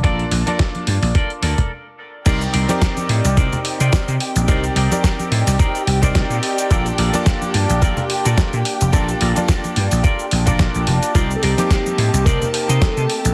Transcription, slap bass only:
X:1
M:4/4
L:1/16
Q:"Swing 16ths" 1/4=108
K:Cdor
V:1 name="Slap bass" clef=bass
B,,, z B,,, z3 G,, B,,, z2 D,, z4 z | C,, z C,, z3 A,, C,, C,, z2 C, z C, z B,,, | C,, z C,, z3 A,, C,, z2 C,,2 z B,, z2 | B,,, z B,,, z3 G,, B,,, B,,, z2 B,, z B,, z F,,, |
B,,, z B,,, z3 G,, B,,, z2 B,,,2 z B,,, F,,, z | C,, z C,, z3 A,, C,, C,, z2 C, z C, z B,,, |]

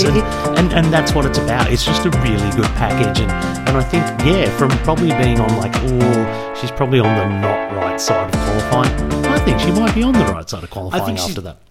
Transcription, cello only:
X:1
M:4/4
L:1/16
Q:1/4=116
K:Dm
V:1 name="Cello" clef=bass
D,,2 z D, z D,, D,2 z D,, D,2 z2 D,,2 | C,,2 z C, z C,, C,2 F,,2 C,,2 z2 A,,2 | B,,2 z B, z B,, B,2 z B,, B,2 z2 A,,2 | z16 |
D,,2 z D, z D,, D,2 z D,, D,2 z2 D,,2 |]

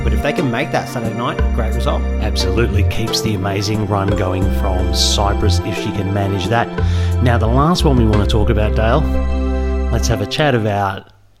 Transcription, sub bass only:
X:1
M:4/4
L:1/16
Q:"Swing 16ths" 1/4=89
K:Cmix
V:1 name="Sub bass" clef=bass
C,, z6 z C,,8 | F,, z8 z C,,6 | F,, z6 z F,,4 C,, z C,, C,, | C,,12 z4 |]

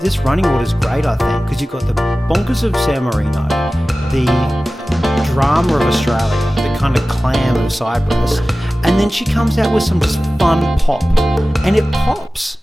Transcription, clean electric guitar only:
X:1
M:4/4
L:1/16
Q:"Swing 16ths" 1/4=78
K:Gdor
V:1 name="Clean electric guitar"
z16 | z2 [A,CF] z3 [A,CF] [A,CF] z2 [A,CF] z3 [A,CF] z | z2 [B,DF] z3 [B,DF] [B,DF] z2 [B,DF] z3 [B,DF] z | z2 [A,CF] z3 [A,CF] [A,CF] z2 [A,CF] z3 [A,CF] z |]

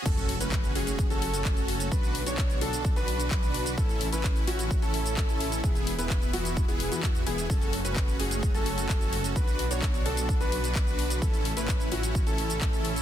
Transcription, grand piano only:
X:1
M:4/4
L:1/16
Q:1/4=129
K:A
V:1 name="Grand piano"
A3 B3 G3 A3 z4 | B3 c3 A3 B3 z4 | A3 B3 F3 A3 z4 | G3 B3 F3 G2 F3 G2 |
A3 B3 G3 A3 A4 | B3 c3 A3 B3 z4 | A3 B3 F3 A3 z4 |]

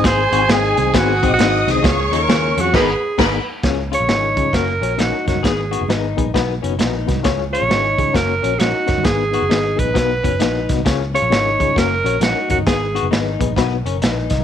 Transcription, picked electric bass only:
X:1
M:4/4
L:1/16
Q:"Swing" 1/4=133
K:G#dor
V:1 name="Picked electric bass" clef=bass
G,,,2 G,,,2 G,,,2 ^B,,,2 G,,,3 A,,, G,,,2 B,,,2 | C,,2 D,,2 D,,2 E,,2 G,,,2 z2 G,,,2 z2 | C,,3 A,,, G,,,2 C,2 F,,,2 A,,,2 A,,, z F,,, =G,,, | G,,,3 F,,, G,,,2 A,,,2 B,,,2 F,,,2 A,,,2 ^B,,,2 |
C,,3 A,,, G,,,2 C,2 F,,,2 A,,,2 A,,, z F,,, =G,,, | G,,,3 F,,, G,,,2 A,,,2 B,,,2 F,,,2 A,,,2 ^B,,,2 | C,,3 A,,, G,,,2 C,2 F,,,2 A,,,2 A,,, z F,,, =G,,, | G,,,3 F,,, G,,,2 A,,,2 B,,,2 F,,,2 A,,,2 ^B,,,2 |]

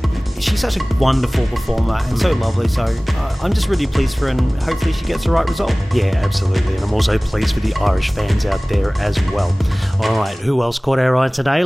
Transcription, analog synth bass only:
X:1
M:4/4
L:1/16
Q:1/4=138
K:none
V:1 name="Analog synth bass" clef=bass
z G,,, G,,, G,,, z _A,,, A,,, A,,, z G,,, G,,, G,,, z F,,, F,,, F,,, | z G,,, G,,, G,,, z G,, G,, G,, z _A,,, A,,, A,,, z G,,, G,,, G,,, | z G,,, G,,, G,,, z _A,,, A,,, A,,, z G,,, G,,, G,,, z F,,, F,,, F,,, | z G,,, G,,, G,,, z G,, G,, G,, z G,, G,, G,, z C,, C,, C,, |
z G,,, G,,, G,,, z _A,,, A,,, A,,, z G,,, G,,, G,,, z F,,, F,,, F,,, | z G,,, G,,, G,,, z G,, G,, G,, z G,, G,, G,, z4 |]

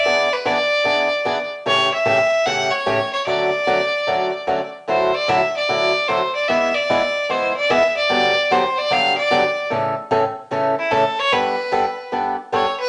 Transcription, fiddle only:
X:1
M:4/4
L:1/8
Q:"Swing" 1/4=149
K:D
V:1 name="Fiddle"
d B d4- d z | c e3 f c2 c | d6- d z | =c d e d3 c d |
e d3 =c d e d- | d2 =c d =f d3 | z4 z E A c | B4 z2 c B |]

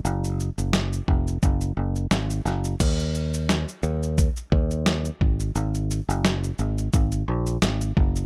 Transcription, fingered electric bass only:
X:1
M:4/4
L:1/16
Q:"Swing 16ths" 1/4=87
K:F#
V:1 name="Fingered electric bass" clef=bass
F,,,3 F,,,3 E,,,2 F,,,2 F,,,2 G,,,2 F,,,2 | D,,4- D,, z D,,3 z D,,4 G,,,2 | G,,,3 F,,,3 G,,,2 G,,,2 A,,,2 G,,,2 F,,,2 |]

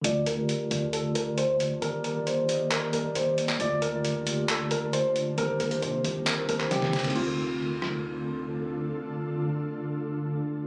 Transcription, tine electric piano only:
X:1
M:4/4
L:1/16
Q:1/4=135
K:Dphr
V:1 name="Tine electric piano"
[D,A,Fd]2 z [D,A,FG]2 z [D,A,Fd]3 z [D,A,Fd]4- [D,A,Fd] z | [E,B,Gd]2 z [E,B,Gd]2 z [E,B,Ge]3 z [E,B,Gd]4- [E,B,Gd] z | [D,A,Fd]2 z [D,A,Fd]2 z [D,A,FG]3 z [D,A,Fd]4- [D,A,Fd] z | [E,B,Gc]2 z [E,B,Gc]2 z [E,B,GB]3 z [E,B,Gc]4- [E,B,Gc] z |
[D,A,FA]16- | [D,A,FA]16 |]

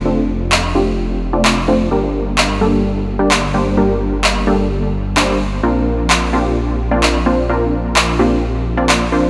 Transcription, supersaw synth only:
X:1
M:4/4
L:1/16
Q:1/4=129
K:Gm
V:1 name="Supersaw synth"
[A,CDFA]6 [A,CDFG]4 z [A,CDFd]2 z [A,CDFc]2 | [G,B,DGB]6 [G,B,DGA]4 z [G,B,DGd]2 z [G,B,DGc]2 | [G,B,DGB]6 [G,B,DGA]4 z2 [G,B,DGc]2 z2 | [B,CDFB]6 [B,CDFG]4 z [B,CDFd]2 z [B,CDFc]2 |
[B,CDFB]6 [B,CDFG]4 z [B,CDFd]2 z [B,CDFc]2 |]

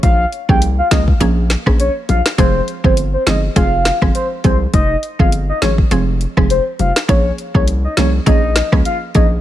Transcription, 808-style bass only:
X:1
M:4/4
L:1/16
Q:"Swing 16ths" 1/4=102
K:Fm
V:1 name="808-style bass" clef=bass
B,,,2 z C,,3 D,,2 B,,,3 B,,,2 z B,,, z | F,,,2 z G,,,3 G,,,2 F,,,3 G,,, z2 C,,2 | F,,,2 z G,,,3 A,,,2 F,,,3 F,,,2 z F,,, z | B,,,2 z C,,3 C,,2 B,,,3 D,, z2 B,,,2 |]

